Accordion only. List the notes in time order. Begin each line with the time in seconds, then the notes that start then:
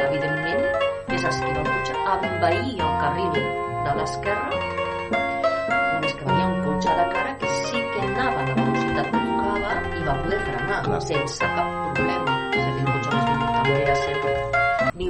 Already playing: C#4
0.74 C5
0.86 A#4
1.11 G4
1.68 G4
1.96 G4
2.24 E4
2.54 G#4
2.82 F4
3.39 F4
4.26 G#4
4.54 A#4
5.11 C#5
5.42 C5
5.70 C#5
5.99 A#4
6.26 F#4
6.86 F#4
7.14 G#4
7.42 A#4
7.66 C5
7.73 A#4
7.97 G4
8.55 G4
9.13 G4
9.57 F4
9.70 C4
11.15 A#4
11.42 G#4
11.98 G#4
12.27 G4
12.55 F4
12.84 G#4
13.12 F4
13.66 F4
14.52 C#5
14.78 C5